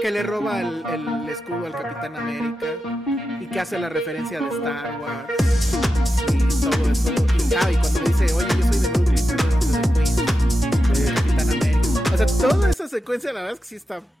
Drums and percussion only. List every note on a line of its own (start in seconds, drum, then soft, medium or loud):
5.39 kick loud
5.39 closed hi-hat medium
5.39 mid tom medium
5.39 crash loud
5.39 shaker soft
5.51 closed hi-hat medium
5.61 open hi-hat loud
5.61 shaker medium
5.73 closed hi-hat medium
5.73 mid tom medium
5.73 shaker soft
5.83 kick loud
5.83 clap loud
5.83 closed hi-hat loud
5.83 shaker soft
5.95 closed hi-hat medium
5.95 mid tom medium
5.95 shaker soft
6.06 open hi-hat medium
6.06 shaker medium
6.17 closed hi-hat medium
6.17 shaker soft
6.28 kick loud
6.28 closed hi-hat loud
6.28 mid tom medium
6.28 shaker soft
6.40 closed hi-hat medium
6.50 open hi-hat loud
6.50 mid tom medium
6.50 shaker medium
6.62 closed hi-hat medium
6.62 shaker soft
6.72 kick loud
6.72 clap loud
6.72 closed hi-hat loud
6.72 shaker soft
6.84 closed hi-hat medium
6.84 mid tom medium
6.84 shaker soft
6.95 open hi-hat medium
6.95 shaker medium
7.06 closed hi-hat medium
7.06 mid tom medium
7.06 shaker soft
7.17 kick loud
7.17 closed hi-hat loud
7.17 shaker soft
7.28 clap soft
7.28 closed hi-hat medium
7.39 open hi-hat loud
7.39 mid tom medium
7.39 shaker medium
7.51 closed hi-hat medium
7.51 shaker soft
7.61 kick loud
7.61 clap loud
7.61 closed hi-hat loud
7.61 mid tom medium
7.61 shaker soft
7.73 closed hi-hat medium
7.73 shaker soft
7.83 open hi-hat medium
7.83 shaker medium
7.95 closed hi-hat medium
7.95 mid tom medium
7.95 shaker soft
8.06 kick loud
8.06 closed hi-hat loud
8.06 shaker soft
8.17 closed hi-hat medium
8.17 mid tom medium
8.28 open hi-hat loud
8.28 shaker medium
8.40 closed hi-hat medium
8.40 shaker soft
8.50 kick loud
8.50 clap loud
8.50 closed hi-hat loud
8.50 mid tom loud
8.50 shaker soft
8.62 closed hi-hat medium
8.62 shaker soft
8.72 open hi-hat loud
8.72 mid tom medium
8.72 shaker medium
8.84 closed hi-hat medium
8.84 shaker soft
8.95 kick loud
8.95 closed hi-hat loud
8.95 shaker soft
9.06 closed hi-hat medium
9.06 mid tom loud
9.17 open hi-hat loud
9.17 shaker medium
9.28 closed hi-hat medium
9.28 mid tom medium
9.28 shaker soft
9.39 kick loud
9.39 clap loud
9.39 closed hi-hat loud
9.39 shaker soft
9.51 closed hi-hat medium
9.51 shaker soft
9.61 open hi-hat loud
9.61 mid tom medium
9.61 shaker medium
9.73 closed hi-hat medium
9.73 shaker soft
9.84 kick loud
9.84 closed hi-hat loud
9.84 mid tom medium
9.84 shaker soft
9.95 closed hi-hat medium
10.06 open hi-hat loud
10.06 shaker medium
10.17 closed hi-hat medium
10.17 mid tom loud
10.17 shaker soft
10.28 kick loud
10.28 clap loud
10.28 closed hi-hat loud
10.28 shaker soft
10.40 closed hi-hat medium
10.40 mid tom medium
10.40 shaker soft
10.50 open hi-hat loud
10.50 shaker medium
10.62 closed hi-hat medium
10.62 shaker soft
10.72 kick loud
10.72 closed hi-hat medium
10.72 mid tom loud
10.72 shaker soft
10.84 clap soft
10.84 closed hi-hat medium
10.95 open hi-hat loud
10.95 mid tom medium
10.95 shaker medium
11.06 closed hi-hat medium
11.06 shaker soft
11.17 kick loud
11.17 clap loud
11.17 closed hi-hat medium
11.17 shaker soft
11.28 closed hi-hat medium
11.28 mid tom medium
11.28 shaker soft
11.39 open hi-hat medium
11.39 shaker medium
11.51 closed hi-hat medium
11.51 mid tom medium
11.51 shaker soft
11.61 kick loud
11.61 closed hi-hat medium
11.61 shaker soft
11.73 closed hi-hat soft
11.83 open hi-hat loud
11.83 mid tom loud
11.83 shaker medium
11.95 closed hi-hat medium
11.95 shaker soft
12.06 kick loud
12.06 clap loud
12.06 closed hi-hat medium
12.06 mid tom medium
12.06 shaker soft
12.17 closed hi-hat medium
12.17 shaker soft
12.28 open hi-hat loud
12.28 shaker medium
12.40 closed hi-hat medium
12.40 mid tom loud
12.40 shaker soft
12.50 kick loud
12.50 closed hi-hat medium
12.50 mid tom medium
12.50 ride medium
12.50 shaker soft
12.62 closed hi-hat medium
12.62 ride medium